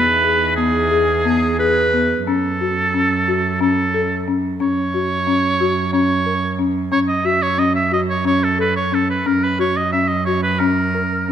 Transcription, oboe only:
Already playing: B4
0.56 G#4
2.27 A4
3.61 A4
4.61 C#5
5.93 C#5
6.92 C#5
7.08 D#5
7.26 E5
7.43 C#5
7.59 D#5
7.75 E5
7.93 D#5
8.10 C#5
8.26 C#5
8.43 A4
8.61 B4
8.76 C#5
8.94 A4
9.10 B4
9.27 A#4
9.44 B4
9.60 C#5
9.77 D#5
9.92 E5
10.08 D#5
10.25 C#5
10.43 B4
10.59 A#4

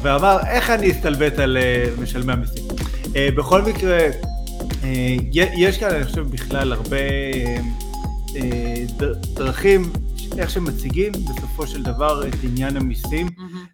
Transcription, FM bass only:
Already playing: F1
0.42 F1
0.79 G1
0.90 F1
1.38 F2
1.74 G#1
1.98 D#1
2.33 F1
2.70 G1
2.80 F1
3.04 F1
3.52 G1
3.76 F1
4.23 F1
4.60 G1
4.71 F1
5.18 F1
5.90 F1
6.14 F1
6.51 G1
6.61 F1
6.85 F1
7.33 G1
7.57 F1
8.04 F1
8.41 G1
8.52 F1
8.99 F2
9.36 G#1
9.60 D#1
9.95 F1
10.32 G1
10.42 F1
10.66 F1
11.14 G1
11.38 F1
11.85 F1
12.22 G1
12.33 F1
12.80 F1
13.04 G#1

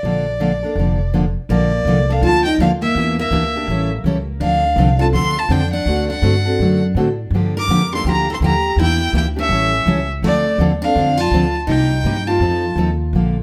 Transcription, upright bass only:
0.03 A#1
0.75 F1
1.49 A#1
1.85 C2
2.21 D2
2.58 D#2
2.95 E2
3.31 D2
3.67 A1
4.04 C#2
4.40 D2
4.76 C2
5.13 D2
5.49 F2
5.85 D2
6.22 G2
6.59 F#2
6.95 A2
7.30 G2
7.68 F2
8.04 D2
8.40 D#2
8.76 E2
9.13 D2
9.49 A1
9.86 C#2
10.22 D2
10.58 D#2
10.95 F2
11.31 D2
11.67 C2
12.04 G2
12.40 F2
12.76 D#2
13.13 A#1

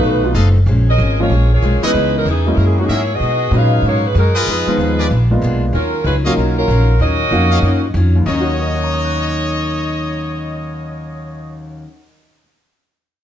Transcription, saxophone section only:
Already playing: A3 D#4 F#4 B4
0.89 C#4 G#4 A#4 D#5
1.21 A#3 F4 G#4 C#5
1.53 A#3 F4 G#4 C#5
1.86 G#3 D#4 E4 B4
2.17 F#3 B3 D#4 A#4
2.29 E3 B3 D#4 G#4
2.56 A#4
2.65 G#4
2.77 F#4
2.84 G#4
2.93 A#3 E4 G#4 C#5
3.14 B3 F#4 G#4 D#5
3.56 D#4 G#4 B4 F5
3.88 A#3 D#4 F#4 C#5
4.07 G#3 D#4 F#4 B4
4.18 G#3 D#4 F#4 A#4
4.50 G#3 D#4 F4 B4
5.74 F#3 C#4 F4 A#4
6.05 G#3 C#4 F4 B4
6.26 F#3 C#4 F4 A#4
6.58 F#3 C#4 F4 A#4
7.00 C#4 F#4 A#4 D#5

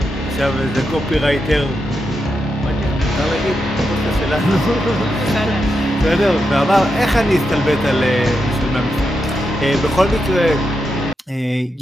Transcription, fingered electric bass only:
0.01 C#1
0.76 E1
1.13 G#1
1.52 A1
2.26 C#2
3.02 C#1
3.38 E1
3.76 C#1
4.51 G#1
4.88 A1
5.27 C#2
6.01 C#2
6.76 A1
7.50 E1
8.24 G#1
8.98 C#1
9.35 E1
9.73 C#1
10.47 G#1
10.85 A1

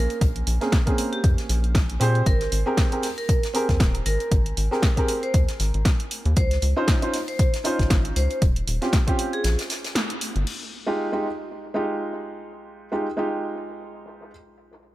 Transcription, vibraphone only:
Already playing: A#4
1.13 G4
2.26 A#4
3.18 A#4
4.06 A#4
5.23 C5
6.37 C5
7.28 C5
8.16 C5
9.33 G#4

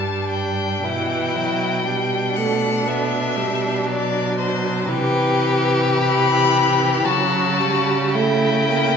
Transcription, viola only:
Already playing: G3
0.83 E3
1.35 F#3
1.86 G3
2.37 A3
2.87 B3
3.37 G3
3.86 F#3
4.88 E3
6.00 E3
7.05 F#3
7.59 G3
8.14 A3
8.70 A#3

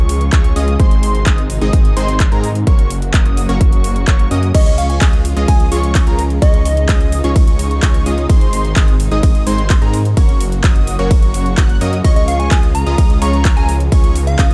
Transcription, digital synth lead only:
4.54 D#5
4.66 D#5
4.78 F5
4.90 G#5
5.48 G#5
6.42 D#5
6.66 D#5
12.04 D#5
12.16 D#5
12.28 F5
12.40 G#5
12.75 A#5
13.22 A#5
13.57 G#5
14.27 F5

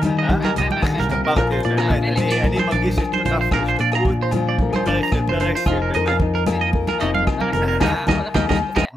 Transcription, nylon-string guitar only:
Already playing: D#3 A#3 A#4
0.04 G3 D#4
0.31 G4
0.57 A#2 A#3
0.83 D3
1.09 C3
1.36 A#2 F3 D4 F4 A#4
1.65 F4
1.91 D4
2.17 F3 D4
2.30 F4
2.44 A#4
2.71 D4, muted nylon-string guitar stroke
3.26 F4
3.52 A#2 D4
3.80 F4
4.06 D4
4.34 F3 F4
4.62 A#4
4.88 D4, muted nylon-string guitar stroke
5.42 D4
5.56 F4
5.68 F3 D#4
5.96 A#4
6.22 D#4
6.47 A#3 A#4
6.75 A#4
7.02 C3 D#4
7.57 A#4
7.82 G3 A#3 D#4
8.09 G3 A#3 D#4
8.36 G3 A#3 D#4
8.50 G3 A#3 D#4
8.78 G3 A#3 D#4

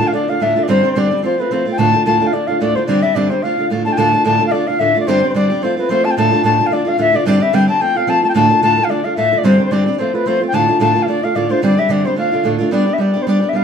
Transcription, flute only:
0.07 F5
0.14 D5
0.29 F5
0.42 E5
0.63 D5
0.69 C5
0.92 C5
0.98 D5
1.25 C5
1.40 B4
1.52 C5
1.72 G5
1.78 A5
2.06 A5
2.27 F5
2.33 D5
2.47 F5
2.61 D5
2.76 C5
2.87 D5
3.02 E5
3.15 D5
3.30 C5
3.43 F5
3.85 A5
3.89 G5 A5
3.98 A5
4.26 A5
4.47 F5
4.52 D5
4.67 F5
4.79 E5
5.00 D5
5.08 C5
5.30 C5
5.35 D5
5.63 C5
5.78 B4
5.90 C5
6.05 A5
6.11 G5
6.18 A5
6.45 A5
6.66 F5
6.73 D5
6.88 F5
7.00 E5
7.16 D5
7.28 D5
7.42 E5
7.54 G5
7.69 A5
7.81 G5
7.97 F5
8.09 A5
8.24 A5
8.29 G5
8.36 A5
8.63 A5
8.84 F5
8.90 D5
9.04 F5
9.17 E5
9.38 D5
9.45 C5
9.65 C5
9.72 D5
9.99 C5
10.14 B4
10.26 C5
10.48 G5
10.54 A5
10.81 A5
11.03 F5
11.08 D5
11.24 F5
11.36 D5
11.51 C5
11.63 D5
11.79 E5
11.91 D5
12.06 C5
12.18 F5
12.72 D5
12.93 E5
13.00 D5
13.22 C5
13.28 D5
13.49 E5
13.56 F5

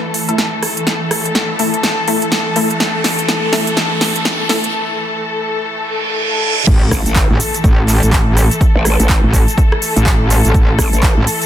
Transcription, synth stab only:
0.28 A3 E4 A4
1.59 A3 E4 A4
2.08 A3 E4 A4
2.56 A3 E4 A4
3.53 A3 E4 A4
4.49 A3 E4 A4

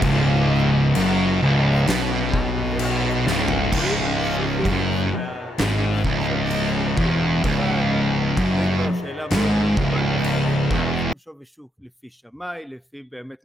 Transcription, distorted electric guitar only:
0.04 C#2
0.96 F#2
1.43 C#2
1.88 B2
3.27 C#2
3.73 C#2
4.65 F#2
5.59 G#2
6.05 C#2
6.97 E2
7.44 C#2
8.38 F#2
9.31 G#2
9.78 C#2
10.72 E2

